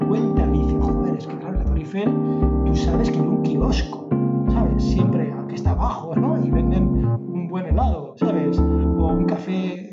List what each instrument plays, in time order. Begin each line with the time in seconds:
0.00 tine electric piano D#3 A#3 C4 D4 G4
0.36 analog synth bass C2, tine electric piano D#3 A#3 C4 D4 G4
0.78 analog synth bass C2
0.88 analog synth bass G1, tine electric piano D#3 A#3 C4 D4 G4
1.55 analog synth bass G1
1.65 analog synth bass C2
2.06 tine electric piano D#3 A#3 C4 D4 G4
2.42 analog synth bass C2, tine electric piano D#3 A#3 C4 D4 G4
2.83 analog synth bass C2
2.93 analog synth bass G1, tine electric piano D#3 A#3 C4 D4 G4
3.18 tine electric piano D#3 A#3 C4 D4 G4
3.60 analog synth bass G1
3.70 analog synth bass A#1
4.11 tine electric piano C#3 G#3 A#3 C4 F4
4.47 analog synth bass A#1, tine electric piano C#3 G#3 A#3 C4 F4
4.88 analog synth bass A#1
4.98 analog synth bass A#2, tine electric piano C#3 G#3 A#3 C4 F4
5.65 analog synth bass F2
5.75 analog synth bass A#1
6.16 tine electric piano C#3 G#3 A#3 C4 F4
6.52 analog synth bass A#1, tine electric piano C#3 G#3 A#3 C4 F4
6.93 analog synth bass A#1
7.04 analog synth bass A#2
7.70 analog synth bass D2
7.81 analog synth bass D2
8.21 tine electric piano F3 C4 D4 E4 A4
8.57 analog synth bass D2, tine electric piano F3 C4 D4 E4 A4
8.99 analog synth bass D2
9.08 analog synth bass D1, tine electric piano F3 C4 D4 E4 A4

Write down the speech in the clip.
cuenta y dice, joder, es que claro, la Torre Eiffel, tú sabes que hay un kiosco, ¿sabes? Siempre que está abajo, ¿no? Y venden un buen helado, ¿sabes? O un café